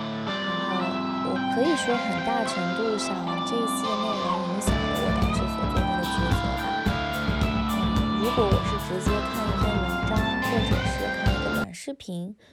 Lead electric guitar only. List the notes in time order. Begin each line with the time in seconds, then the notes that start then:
0.28 D5
0.81 E5
1.36 G5
1.91 F5
2.18 G5
2.46 F5
2.87 E5
3.02 E5
3.28 D5
4.67 D5
5.23 E5
5.77 G5
6.31 F5
6.59 G5
6.88 F5
7.42 E5
7.69 D5
9.08 E5
9.63 F5
10.18 A5
10.73 G5
11.27 F5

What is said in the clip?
然后我可以说很大程度上这一期的内容影响了我当时所做那个抉择吧。嗯，如果我是直接看一篇文章，或者是看一个短视频，